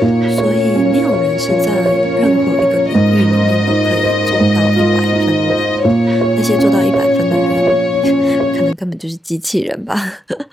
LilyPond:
<<
  \new Staff \with { instrumentName = "Violin section" } { \time 4/4 \key bes \minor \tempo 4 = 82 des''1 | ees''1 | des''1 | }
  \new Staff \with { instrumentName = "Ambient pad" } { \time 4/4 \key bes \minor << { <f' bes'>1~ | <f' bes'>1 | <f' des''>1 | } \\ { des'1 | ees'1 | des'1 | } >> }
  \new Staff \with { instrumentName = "Felt piano" } { \time 4/4 \key bes \minor bes,8 des''8 des'8 des''8 f8 des''8 des'8 des''8 | aes,8 c''8 ees'8 c''8 aes,8 f'8 ees'8 c''8 | bes,8 des''8 des'8 des''8 f8 des''8 des'8 des''8 | }
>>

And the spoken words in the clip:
所以没有人是在任何一个领域里面都可以做到一百分的。那些做到一百分的人，可能根本就是机器人吧。